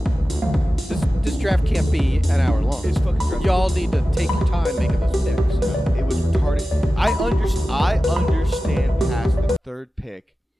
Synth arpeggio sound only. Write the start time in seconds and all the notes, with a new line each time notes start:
0.06 F4
0.18 B4
0.30 F4
0.42 F5
0.54 D4
0.78 F4
0.91 A4
1.02 F4
1.15 B4
1.27 D4
1.51 D4
1.63 A4
1.75 F4
1.87 A4
1.99 F4
2.12 B4
2.24 D4
2.48 D4
2.60 A4
2.84 A4
2.96 G4
3.20 B5
3.32 F4
3.44 G4
3.57 G4
3.93 B4
4.05 E5
4.17 B4
4.29 B5
4.41 G4
4.65 B4
4.78 D5
4.90 B4
5.02 E5
5.14 G4
5.38 G4
5.50 D5
5.62 B4
5.74 D5
5.86 B4
5.99 E5
6.10 G4
6.35 G4
6.47 D5
6.71 D5
6.83 G4
7.07 B5
7.20 F4
7.32 G4
7.44 G4
7.80 B4
7.92 E5
8.04 B4
8.16 B5
8.28 G4
8.52 B4
8.65 D5
8.77 B4
8.89 E5
9.01 G4
9.25 G4
9.37 D5
9.49 B4